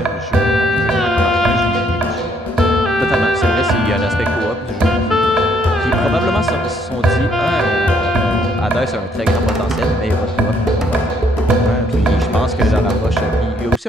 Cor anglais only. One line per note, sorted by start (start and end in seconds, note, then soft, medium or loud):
0.34 0.92 G4 loud
0.90 2.30 F4 loud
2.59 2.87 A4 loud
2.86 3.44 G4 loud
3.42 3.70 F4 medium
3.68 3.97 D4 medium
3.98 4.50 D4 medium
4.85 4.96 F4 medium
5.11 5.69 A4 loud
5.67 5.95 G4 medium
5.94 6.77 F4 medium
7.04 7.17 G4 medium
7.31 7.62 F4 medium
7.61 7.90 G4 loud
7.89 8.72 F4 medium